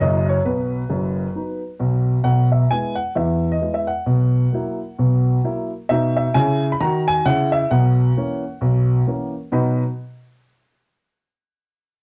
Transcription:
0.00 0.38 F#1 medium
0.00 0.37 F#2 medium
0.00 0.24 F#3 soft
0.00 0.25 A#3 soft
0.00 0.25 E4 soft
0.00 0.25 D#5 medium
0.29 0.42 C#5 medium
0.45 0.81 B1 medium
0.45 0.81 B2 medium
0.45 1.61 B4 medium
0.90 1.26 F#1 medium
0.90 1.26 F#2 medium
1.35 1.60 F#3 soft
1.35 1.60 B3 soft
1.35 1.61 D#4 soft
1.80 2.16 B1 medium
1.80 2.16 B2 medium
2.24 2.63 B1 medium
2.24 2.63 B2 medium
2.24 2.47 F#5 medium
2.52 2.68 E5 medium
2.71 2.96 G#3 soft
2.71 2.96 B3 soft
2.71 2.96 E4 soft
2.71 2.94 G#5 loud
2.95 3.12 F#5 medium
3.15 3.54 E2 medium
3.15 3.55 E3 medium
3.15 3.47 E5 medium
3.52 3.71 D#5 medium
3.61 3.86 G#3 soft
3.61 3.87 B3 soft
3.61 3.87 E4 soft
3.74 3.88 E5 medium
3.87 5.43 F#5 medium
4.06 4.45 B1 medium
4.06 4.45 B2 medium
4.52 4.78 F#3 soft
4.52 4.78 A#3 soft
4.52 4.79 E4 medium
4.98 5.37 B1 medium
4.98 5.37 B2 medium
5.44 5.69 F#3 soft
5.44 5.70 A#3 soft
5.44 5.69 E4 medium
5.89 6.26 B2 medium
5.89 6.27 D#4 medium
5.89 6.12 E5 medium
6.16 6.32 E5 medium
6.34 6.71 C#3 medium
6.34 6.72 E4 medium
6.34 6.65 G#5 loud
6.72 6.81 B5 medium
6.80 7.17 D#3 medium
6.80 7.18 F#4 medium
6.80 7.03 A#5 loud
7.07 7.23 G#5 loud
7.25 7.62 C#3 medium
7.25 7.63 E4 medium
7.25 7.49 F#5 loud
7.52 7.68 E5 medium
7.71 8.10 B1 medium
7.71 8.10 B2 medium
7.71 9.26 F#5 medium
8.17 8.42 E3 soft
8.17 8.42 A#3 soft
8.17 8.43 C#4 medium
8.61 9.00 B1 medium
8.61 9.01 B2 medium
9.07 9.32 E3 soft
9.07 9.33 A#3 soft
9.07 9.33 C#4 soft
9.52 9.81 B2 medium
9.52 9.81 F#3 medium
9.52 9.81 D#4 medium
9.52 9.81 F#4 medium
9.52 9.82 B4 medium
9.52 9.82 D#5 medium
9.52 9.82 B5 medium

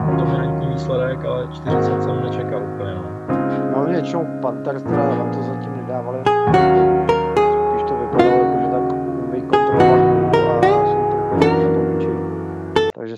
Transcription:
0.00 1.65 D#2 soft
0.00 1.67 D#3 soft
0.06 1.68 F#3 soft
0.06 1.69 C#4 soft
0.12 1.71 F4 soft
1.67 3.28 G#2 soft
1.67 3.29 D#3 soft
1.67 3.29 A#3 soft
1.71 3.28 C4 soft
1.71 3.30 F#4 soft
3.28 4.89 C#3 soft
3.28 4.89 G#3 soft
3.28 4.89 C4 soft
3.28 4.90 D#4 soft
3.28 4.90 F4 soft
4.85 6.49 A#2 soft
4.85 6.51 F3 soft
4.91 6.52 B3 soft
4.91 6.53 D4 soft
4.97 6.55 G#4 soft
6.26 6.53 G#4 medium
6.47 9.73 D#2 soft
6.47 9.74 D#3 soft
6.52 9.75 F#3 soft
6.52 9.77 C#4 soft
6.52 7.02 F#4 medium
6.58 9.78 F5 soft
7.09 7.35 A#4 medium
7.37 8.18 G#4 medium
8.12 9.74 C#3 soft
8.12 9.74 A#3 soft
8.12 9.75 D#4 soft
8.12 9.75 F#4 soft
8.19 9.08 F#4 medium
9.08 9.53 F4 medium
9.53 9.78 G#4 medium
9.72 11.33 C#2 soft
9.72 11.34 G#2 soft
9.72 11.33 E3 soft
9.79 11.37 B3 soft
9.79 11.38 D#4 soft
9.79 10.32 F#4 medium
9.84 11.39 F#4 medium
10.34 10.58 A#4 medium
10.63 11.41 G#4 medium
11.32 12.90 F#2 soft
11.32 12.90 E3 soft
11.37 12.90 A#3 soft
11.37 12.90 D4 soft
11.42 12.90 F#4 soft
11.42 12.30 A#4 medium
12.30 12.75 A4 medium
12.76 12.90 A4 medium

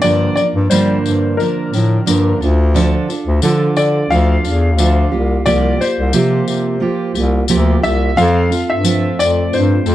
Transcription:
0.01 0.30 G2 medium
0.01 0.37 G2 medium
0.01 0.37 D3 medium
0.01 0.37 F3 medium
0.01 0.37 A#3 medium
0.01 0.37 D4 medium
0.01 0.36 A#4 medium
0.01 0.34 D5 loud
0.01 tambourine soft
0.36 0.71 A#3 soft
0.36 0.71 D4 soft
0.36 0.71 A#4 soft
0.36 0.43 D5 medium
0.36 tambourine soft
0.40 0.70 F3 soft
0.55 0.68 G2 medium
0.70 1.39 G2 medium
0.70 2.06 D3 medium
0.70 1.39 F3 medium
0.70 0.98 G3 medium
0.70 1.39 A#3 medium
0.70 1.40 D4 medium
0.70 1.39 A#4 medium
0.70 1.40 C5 medium
0.70 tambourine medium
1.04 1.38 G2 medium
1.04 tambourine soft
1.37 1.73 F3 medium
1.37 1.73 A#3 medium
1.37 1.72 D4 medium
1.37 2.36 A#4 medium
1.37 tambourine soft
1.42 1.71 A#4 medium
1.72 2.00 A2 medium
1.72 2.05 F3 soft
1.72 2.06 D4 soft
1.72 2.06 A#4 medium
1.72 tambourine soft
2.06 2.40 G2 medium
2.06 2.34 G2 loud
2.06 2.40 D3 medium
2.06 2.41 F3 medium
2.06 2.41 A#3 medium
2.06 2.41 D4 medium
2.06 2.40 A#4 medium
2.06 tambourine medium
2.41 2.96 D2 medium
2.41 2.74 D4 soft
2.41 2.75 F4 medium
2.41 2.75 A4 medium
2.41 tambourine soft
2.74 3.08 D3 medium
2.74 3.09 F3 medium
2.74 3.09 D4 loud
2.74 3.08 F4 loud
2.74 3.07 A4 loud
2.74 tambourine soft
3.08 3.42 D4 soft
3.08 3.42 F4 soft
3.08 3.42 A4 medium
3.08 tambourine soft
3.27 3.39 D2 medium
3.42 4.10 D3 medium
3.42 3.70 D3 loud
3.42 4.10 F3 medium
3.42 4.09 D4 loud
3.42 4.11 F4 loud
3.42 4.11 A4 medium
3.42 tambourine medium
3.76 4.04 D3 medium
3.76 4.12 D5 medium
3.76 tambourine soft
4.10 4.38 D2 medium
4.10 4.44 F3 medium
4.10 4.44 D4 medium
4.10 4.44 F4 medium
4.10 4.43 A4 medium
4.10 5.50 F5 loud
4.10 tambourine soft
4.44 4.79 E2 medium
4.44 4.77 D4 soft
4.44 4.78 F4 soft
4.44 4.78 A4 soft
4.44 tambourine soft
4.78 5.06 D2 loud
4.78 5.12 D3 medium
4.78 5.12 F3 medium
4.78 5.12 D4 medium
4.78 5.12 F4 medium
4.78 5.11 A4 medium
4.78 tambourine medium
5.12 5.40 C2 medium
5.12 5.45 A#3 medium
5.12 5.45 F4 medium
5.12 5.46 G4 medium
5.46 5.74 C2 medium
5.46 5.80 C3 medium
5.46 5.80 F3 medium
5.46 5.80 A#3 medium
5.46 5.79 F4 medium
5.46 5.78 G4 medium
5.46 5.81 D5 loud
5.46 tambourine medium
5.79 6.12 A#3 soft
5.79 6.13 F4 soft
5.79 6.13 G4 medium
5.79 7.12 C5 medium
5.79 tambourine soft
6.00 6.12 C2 medium
6.13 6.81 C3 medium
6.13 6.42 C3 medium
6.13 6.80 F3 medium
6.13 6.80 A#3 medium
6.13 6.81 F4 medium
6.13 6.81 G4 medium
6.13 tambourine medium
6.47 6.81 C3 medium
6.47 tambourine soft
6.80 7.15 F3 medium
6.80 7.15 A#3 medium
6.80 7.14 F4 medium
6.80 7.13 G4 medium
7.14 7.43 C2 medium
7.14 7.48 A#3 soft
7.14 7.49 F4 medium
7.14 7.49 G4 medium
7.14 tambourine soft
7.48 7.77 D2 medium
7.48 7.83 C3 medium
7.48 7.83 F3 medium
7.48 7.83 A#3 medium
7.48 7.82 F4 medium
7.48 7.81 G4 medium
7.48 tambourine medium
7.82 8.11 C2 medium
7.82 8.17 A#3 medium
7.82 8.16 F4 medium
7.82 8.16 G4 medium
7.82 8.18 E5 medium
7.82 tambourine soft
8.16 8.60 F2 loud
8.16 8.50 F3 medium
8.16 9.95 A3 medium
8.16 8.51 C4 medium
8.16 9.95 C4 medium
8.16 8.50 F4 medium
8.16 9.95 F4 medium
8.16 8.49 A4 medium
8.16 8.71 F5 loud
8.16 tambourine soft
8.50 8.83 C4 soft
8.50 8.84 F4 soft
8.50 8.84 A4 medium
8.50 tambourine soft
8.69 9.10 G2 medium
8.69 9.15 E5 medium
8.83 9.85 F3 medium
8.83 9.88 C4 medium
8.83 9.86 F4 medium
8.83 9.85 A4 medium
8.83 tambourine medium
9.19 9.46 F2 medium
9.19 9.54 D5 medium
9.19 tambourine medium
9.52 9.80 G2 medium
9.52 9.95 C5 medium
9.52 tambourine soft
9.86 9.95 F2 loud
9.86 9.95 C4 soft
9.86 9.95 F4 medium
9.86 9.95 A4 soft
9.86 tambourine soft

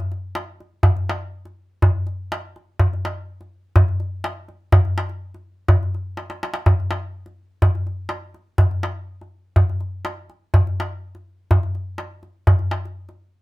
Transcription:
0.12 darbuka ka soft
0.35 darbuka tek medium
0.60 darbuka ka soft
0.83 darbuka dum medium
0.96 darbuka ka soft
1.09 darbuka tek medium
1.45 darbuka ka soft
1.82 darbuka dum medium
2.06 darbuka ka soft
2.32 darbuka tek medium
2.56 darbuka ka soft
2.79 darbuka dum medium
2.93 darbuka ka soft
3.05 darbuka tek medium
3.41 darbuka ka soft
3.76 darbuka dum medium
3.88 darbuka ka soft
4.00 darbuka ka soft
4.24 darbuka tek medium
4.48 darbuka ka soft
4.72 darbuka dum loud
4.85 darbuka ka soft
4.98 darbuka tek medium
5.09 darbuka ka soft
5.34 darbuka ka soft
5.68 darbuka dum medium
5.83 darbuka ka soft
5.94 darbuka ka soft
6.17 darbuka tek soft
6.30 darbuka ka medium
6.43 darbuka tek medium
6.54 darbuka ka medium
6.66 darbuka dum medium
6.80 darbuka ka soft
6.91 darbuka tek medium
7.26 darbuka ka soft
7.62 darbuka dum medium
7.75 darbuka ka soft
7.87 darbuka ka soft
8.09 darbuka tek medium
8.34 darbuka ka soft
8.58 darbuka dum medium
8.71 darbuka ka soft
8.83 darbuka tek medium
9.21 darbuka ka soft
9.56 darbuka dum medium
9.69 darbuka ka soft
9.80 darbuka ka soft
10.05 darbuka tek medium
10.30 darbuka ka soft
10.54 darbuka dum medium
10.67 darbuka ka soft
10.80 darbuka tek medium
11.15 darbuka ka soft
11.51 darbuka dum medium
11.63 darbuka ka soft
11.75 darbuka ka soft
11.98 darbuka tek medium
12.23 darbuka ka soft
12.47 darbuka dum medium
12.59 darbuka ka soft
12.71 darbuka tek medium
12.85 darbuka ka soft
13.09 darbuka ka soft

